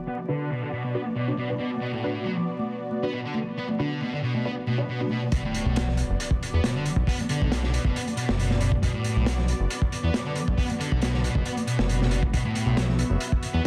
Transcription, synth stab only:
0.28 0.46 D4 medium
0.28 0.46 F#4 medium
0.28 0.46 B4 loud
0.95 1.06 D4 medium
0.95 1.06 F#4 medium
0.95 1.06 B4 medium
1.28 1.45 D4 medium
1.28 1.45 F#4 medium
1.28 1.45 C#5 medium
1.50 1.67 D4 medium
1.50 1.67 F#4 medium
1.50 1.67 B4 medium
2.04 2.15 D4 medium
2.04 2.15 F#4 medium
2.04 2.15 B4 loud
3.03 3.20 D4 medium
3.03 3.20 F#4 medium
3.03 3.20 B4 medium
3.79 3.97 D4 loud
3.79 3.97 F#4 medium
3.79 3.97 B4 loud
4.45 4.57 D4 medium
4.45 4.57 F#4 medium
4.45 4.57 B4 medium
4.78 4.95 D4 medium
4.78 4.95 F#4 medium
4.78 4.95 C#5 medium
5.00 5.17 D4 medium
5.00 5.17 F#4 medium
5.00 5.17 B4 medium

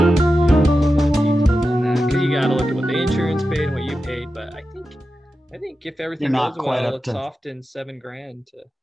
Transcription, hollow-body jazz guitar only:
0.00 0.15 F3 medium
0.00 0.15 C4 medium
0.00 0.15 D#4 medium
0.00 0.15 A4 medium
0.48 0.63 D3 medium
0.48 0.64 A3 medium
0.48 0.64 C4 medium
0.48 0.64 F4 medium
2.42 3.04 G3 medium
2.42 3.04 A#3 medium
2.42 3.04 D#4 medium
3.08 3.36 G3 medium
3.08 3.37 A#3 medium
3.08 3.37 D#4 medium
3.88 4.02 F3 medium
3.88 4.03 C4 medium
3.88 4.03 D#4 medium
3.88 4.03 A4 medium
4.85 4.99 D3 medium
4.85 5.00 A3 medium
4.85 4.99 C4 medium
4.85 5.00 F4 medium
6.31 6.46 F#3 medium
6.31 6.47 A3 medium
6.31 6.47 D#4 medium

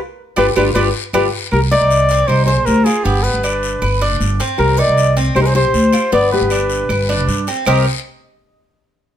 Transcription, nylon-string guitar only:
0.37 0.50 F4 medium
0.37 0.49 G4 medium
0.37 0.50 B4 medium
0.57 0.69 F4 loud
0.57 0.69 G4 loud
0.57 0.69 B4 medium
0.75 0.88 F4 medium
0.75 0.88 G4 medium
0.75 0.88 B4 medium
1.14 1.27 F4 medium
1.14 1.26 G4 medium
1.14 1.27 B4 medium
1.53 1.58 G4 medium
1.71 2.28 A#4 medium
2.28 2.46 G4 medium
2.46 2.66 G#4 medium
2.66 2.86 G4 medium
2.84 3.03 F4 medium
3.03 3.24 D4 medium
3.24 4.01 G4 medium
4.58 4.77 G4 medium
4.77 5.16 A#4 loud
5.36 5.38 G4 medium
5.40 5.45 G4 medium
5.45 5.54 G#4 medium
5.55 6.08 G4 medium
6.13 6.30 B4 medium
6.33 7.44 G4 medium
7.67 7.85 C5 medium

